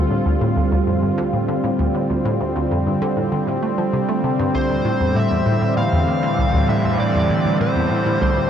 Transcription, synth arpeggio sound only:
0.11 A2
0.26 D2
0.41 A2
0.56 D2
0.72 D2
0.87 F2
1.03 G2
1.18 D3
1.33 A2
1.48 D3
1.64 A2
1.79 D2
1.95 A2
2.10 D2
2.25 A2
2.40 D2
2.56 D2
2.71 F2
2.87 G2
3.02 D3
3.17 A2
3.32 D3
3.47 A2
3.63 A3
3.78 F3
3.93 C3
4.09 A3
4.24 C3
4.39 G2
4.54 C2
4.69 D2
4.85 A2
5.00 E2
5.15 A2
5.31 E2
5.46 A2
5.62 A2
5.77 A2
5.92 E2
6.08 A2
6.23 A2
6.38 C2
6.54 D2
6.69 A2
6.84 E2
6.99 A2
7.15 E2
7.30 A2
7.45 A2
7.61 A2
7.76 E2
7.91 A2
8.06 A2
8.21 C2
8.37 D2

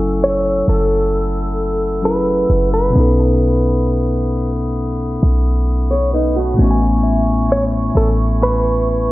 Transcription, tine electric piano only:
Already playing: F#3 C#4 E4 A4 G#5
2.02 F#3 C#4 E4 G#4
2.07 B4
2.90 B2 B3
2.95 C#4 D#4
3.00 A4
6.54 A2 A3
6.59 B3 C#4
6.64 F#4
6.71 G#5

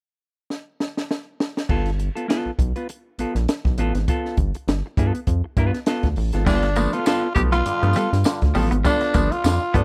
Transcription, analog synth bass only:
1.69 G1
2.46 B1
2.59 B1
3.18 A#1
3.35 A#1
3.65 B1
3.78 A1
3.95 G#1
4.37 G1
4.68 G1
4.97 G2
5.27 F2
5.57 G2
6.03 D2
6.17 A1
6.34 G#1
6.47 G1
7.36 B1
7.66 G2
7.83 G2
8.13 G2
8.42 D2
8.56 A1
8.72 G#1
9.15 G1
9.44 F2
9.74 G2

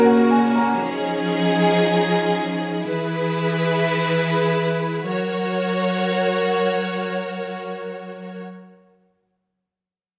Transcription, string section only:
Already playing: A#3 C#4 F#4
0.80 F3 D#4 G#4
2.85 E3 E4 G#4 B4
5.08 F#3 F#4 A#4 C#5

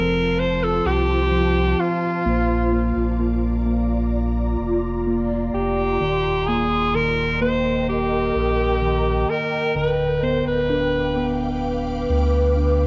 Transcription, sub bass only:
Already playing: F1
0.85 C2
2.26 A#1
2.96 A#1
4.60 F1
5.54 F1
6.01 D#1
8.35 A#1
9.75 D1
10.45 D1
12.09 D2

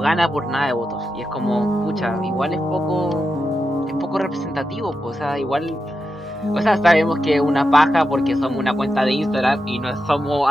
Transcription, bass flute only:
Already playing: G#3
1.39 G#3
1.98 F#3
2.46 D#3
3.35 C#3
6.42 G#3
7.09 C#4
8.08 C#4
8.43 G#3

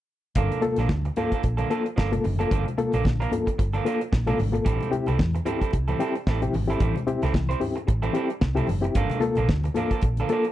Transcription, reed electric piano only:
0.36 G2 D3
0.62 A#3 F4 A4
0.78 F4 A4
0.90 G2 D3
1.17 A#3 F4 A4
1.32 F4 A4
1.44 F4 A4
1.59 G2 D3
1.70 A#3 F4 A4
2.12 A#3 F4 A4
2.24 G2 D3
2.40 A#3 F4 A4
2.51 G2 D3
2.78 A#3 F4 A4
2.92 F4 A4
3.04 G2 D3
3.32 A#3 F4 A4
3.46 F4 A4
3.59 F4 A4
3.74 G2 D3
3.85 A#3 F4 A4
4.26 A#3 F4 A4
4.38 G2 D3
4.52 A#3 F4 A4
4.64 A2 E3
4.91 C4 E4 G4
5.07 E4 G4
5.19 A2 E3
5.45 C4 E4 G4
5.61 E4 G4
5.72 E4 G4
5.89 A2 E3
5.99 C4 E4 G4
6.42 C4 E4 G4
6.53 A2 E3
6.67 C4 E4 G4
6.80 A2 E3
7.07 C4 E4 G4
7.22 E4 G4
7.34 A2 E3
7.60 C4 E4 G4
7.75 E4 G4
7.87 E4 G4
8.03 A2 E3
8.13 C4 E4 G4
8.55 C4 E4 G4
8.68 A2 E3
8.81 C4 E4 G4
8.95 G2 D3
9.20 A#3 F4 A4
9.37 F4 A4
9.48 G2 D3
9.74 A#3 F4 A4
9.90 F4 A4
10.03 F4 A4
10.18 G2 D3
10.29 A#3 F4 A4

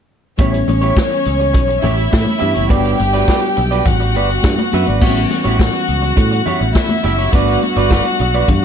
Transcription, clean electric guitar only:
0.39 E4 G4 C#5
0.53 muted clean electric guitar stroke
0.68 muted clean electric guitar stroke
0.81 E4 G4 C#5
1.11 muted clean electric guitar stroke
1.40 muted clean electric guitar stroke
1.54 muted clean electric guitar stroke
1.68 muted clean electric guitar stroke
1.82 E4 G4 C#5
1.97 muted clean electric guitar stroke
2.11 muted clean electric guitar stroke
2.24 muted clean electric guitar stroke
2.39 E4 G4 E5
2.54 E4 G4 C#5
2.69 F#4 B4 D5
2.99 muted clean electric guitar stroke
3.13 F#4 B4 D5
3.28 F#4 B4 D5
3.41 muted clean electric guitar stroke
3.56 muted clean electric guitar stroke
3.71 F#4 B4 D5
3.86 muted clean electric guitar stroke
4.00 muted clean electric guitar stroke
4.16 F#4 B4 D5
4.30 muted clean electric guitar stroke
4.44 muted clean electric guitar stroke
4.59 muted clean electric guitar stroke
4.73 F#4 B4 E5
4.87 F#4 B4 D5
5.01 E4 G4 C#5
5.16 muted clean electric guitar stroke
5.30 muted clean electric guitar stroke
5.44 E4 G4 C#5
5.73 muted clean electric guitar stroke
6.02 muted clean electric guitar stroke
6.16 muted clean electric guitar stroke
6.31 muted clean electric guitar stroke
6.46 E4 G4 C#5
6.61 muted clean electric guitar stroke
6.75 muted clean electric guitar stroke
6.89 muted clean electric guitar stroke
7.04 E4 G4 E5
7.18 E4 G4 C#5
7.34 F#4 B4 D5
7.77 F#4 B4 D5
7.92 F#4 B4 D5
8.06 muted clean electric guitar stroke
8.20 muted clean electric guitar stroke
8.34 F#4 B4 D5
8.48 muted clean electric guitar stroke

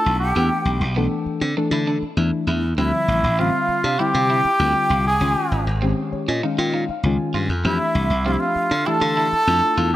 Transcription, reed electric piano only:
Already playing: A3 D4 E4 F4
0.36 E3 A3 D4 G4
0.97 E3 A3 D4 A4
1.58 E3 A3 D4 A4
2.17 E3 A3 D4 E4
2.78 D3 F3 G3 C4
3.40 D3 G3 C4 F4
4.00 D3 G3 C4 E4
4.60 D3 G3 C4 F4
5.22 D#3 G#3 C#4 F4
5.83 D#3 G#3 C#4 G4
6.12 C#5
6.29 D#5
6.43 D#3 G#3 C#4 D#4 F5
6.59 G5
6.74 F5
6.90 F5
7.05 D#3 G#3 C#4 F4 G#5
7.65 E3 A3 D4 G4
8.27 F3 A3 D4 G4
8.87 E3 A3 D4 G4
9.49 A3 D4 E4 F4

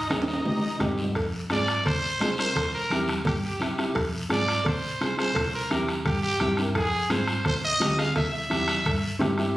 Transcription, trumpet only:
1.51 D5
1.86 C5
2.40 C5
2.74 A#4
3.27 G4
3.45 G4
4.32 D5
4.68 C5
5.19 C5
5.55 A#4
6.06 G4
6.23 G4
6.76 G#4
7.12 C5
7.47 C5
7.64 D#5
7.99 F5
8.16 E5
8.33 E5

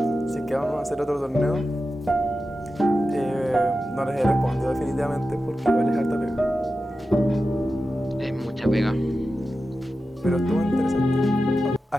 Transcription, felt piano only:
Already playing: C2 A#3 D#4 G4 C5 D#5 F5
0.62 D#5
1.35 D2 D5
2.07 F5
2.79 G#3 D4 F4 G5
3.54 F5
4.24 C2 G5
5.66 A#3 D#4 G4 F5
6.38 D#5
7.11 C2 G#3 D#4 G#4 D5
8.64 C2 A#3 D#4 G4 C5
10.24 F2
10.49 G#3
10.72 C4
10.97 C3
11.23 G#3
11.47 C4
11.72 C3

